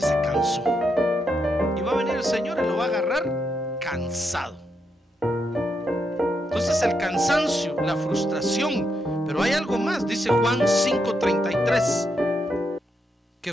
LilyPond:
\new Staff \with { instrumentName = "Grand piano" } { \time 4/4 \key bes \major \tempo 4 = 94 << { d''8 g''8 f''16 ees''16 d''8 c''16 d''16 c''8 bes'16 c''16 ees''8 | c''2. r4 | bes'8 d''8 c''8 bes'8 d''16 ees''16 f''8 g''16 ees''16 d''8 | c''2.~ c''8 r8 |
\key g \dorian bes'8 d''8 c''8 bes'8 d''16 e''8. d''8 b'8 | } \\ { d,8 <f bes bes'>8 <f bes bes'>8 <f bes bes'>8 ees,8 <g c' bes'>8 <g c'>8 <g c' bes'>8 | <f c' a'>4 c4 f,4 r4 | bes,8 <f d' bes'>8 <f d' bes'>8 <f d'>8 f,8 <f d' bes'>8 <f d' bes'>8 <f d' bes'>8 | ees8 <g ees' g'>8 <g ees' g'>8 <g ees' g'>8 ees8 <g ees' g'>8 <g ees' g'>8 <g ees' g'>8 |
bes,8 <g d' g'>8 <g d' g'>8 <g d' g'>8 b,8 <f d' g'>8 <f d' g'>8 <f d' g'>8 | } >> }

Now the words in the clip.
se cansó. Y va a venir el Señor y lo va a agarrar cansado. Entonces el cansancio, la frustración, pero hay algo más, dice Juan 5:33 que